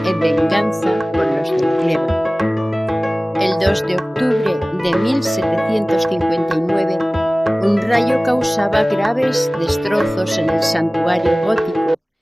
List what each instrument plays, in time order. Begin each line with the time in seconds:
Already playing: kora A2 D4 E4 B4, balafon C#5
0.06 kora D5
0.21 balafon B4, kora E5
0.37 kora E3, calabash thump, calabash click
0.51 kora C#5
0.82 kora E3, balafon A4
1.00 calabash click
1.14 kora E3, balafon G4, calabash thump, calabash click
1.31 kora F#4
1.49 balafon F#4
1.62 kora E3
1.70 balafon F#4
1.78 balafon E4, calabash click
1.94 kora E4, calabash click
2.08 kora E4, calabash thump
2.25 kora C#5
2.40 kora A2, calabash click
2.57 kora D5
2.72 kora E5
2.88 kora E3, calabash thump, calabash click
3.03 kora C#5
3.35 kora E3
3.52 calabash click
3.66 kora D3, calabash thump
3.83 kora E4
3.98 calabash click
4.16 kora D3
4.30 balafon A4
4.46 kora D4, calabash click
4.61 kora D4, calabash thump
4.79 kora B4
4.93 kora A2, balafon C#5, calabash click
5.12 kora D4
5.25 balafon C#5, kora E5
5.42 kora E3, calabash thump, calabash click
5.58 kora C#5
5.89 kora E3, balafon B4
6.05 calabash click
6.20 kora E3, calabash thump
6.38 kora F#4
6.51 calabash click
6.69 kora E3
7.00 kora E4, calabash click
7.14 kora E4, calabash thump
7.46 kora A2, calabash click
7.63 kora D5
7.77 kora E5
7.95 kora E3, calabash click
8.09 kora C#5
8.41 kora E3
8.59 calabash click
8.73 kora D3, balafon D5, calabash thump
8.90 kora E4
9.05 calabash click
9.22 kora D3
9.34 balafon B4
9.54 kora D4, calabash click
9.67 kora D4, balafon A4, calabash thump
9.85 kora B4
9.94 balafon C#5 D5
9.99 kora A2, calabash click
10.28 balafon C#5, kora E5
10.48 kora E3, calabash thump, calabash click
10.62 kora C#5
10.94 kora E3
11.19 balafon C#5
11.25 kora E3, balafon B4, calabash thump, calabash click
11.43 kora F#4
11.56 balafon A4, calabash click
11.75 kora E3
11.88 balafon B4